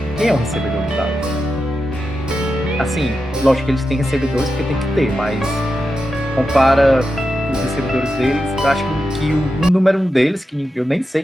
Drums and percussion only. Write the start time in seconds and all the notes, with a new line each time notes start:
0.18 tambourine
0.35 tambourine
0.88 tambourine
1.23 tambourine
1.39 tambourine
2.28 tambourine
2.46 tambourine
3.00 tambourine
3.34 tambourine
3.87 tambourine
4.05 tambourine
4.22 tambourine
4.38 tambourine
5.26 tambourine
5.44 tambourine
5.62 tambourine
5.96 tambourine
6.14 tambourine
6.49 tambourine
7.01 tambourine
7.54 tambourine
7.72 tambourine
8.06 tambourine
8.24 tambourine
8.58 tambourine
9.10 tambourine
9.63 tambourine